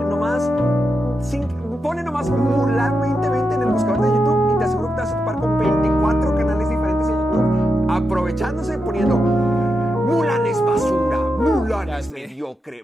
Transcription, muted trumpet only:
Already playing: D4
2.33 C#4
3.16 F#4
3.73 E4
3.99 G#4
4.57 F#4
4.78 D#4
4.83 E4
5.32 C#4
5.40 D#4
6.25 D4
6.53 D#4
9.13 F4
9.95 A#4
10.53 G#4
10.80 C5
11.39 A#4

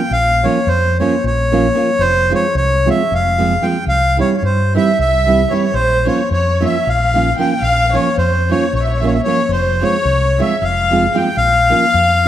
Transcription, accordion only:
Already playing: G5
0.12 F5
0.44 C#5
0.68 C5
1.00 C#5
1.26 C#5
2.01 C5
2.34 C#5
2.57 C#5
2.90 E5
3.14 F5
3.63 G5
3.88 F5
4.21 C#5
4.37 C#5
4.45 C5
4.77 E5
5.00 E5
5.51 C#5
5.74 C5
6.07 C#5
6.33 C#5
6.65 E5
6.89 F5
7.40 G5
7.63 F5
7.94 C#5
8.18 C5
8.51 C#5
8.75 C#5
8.84 E5
8.93 C#5
9.01 E5
9.07 C#5
9.14 E5
9.24 C#5
9.53 C5
9.83 C#5
10.40 E5
10.64 F5
11.16 G5
11.37 F5

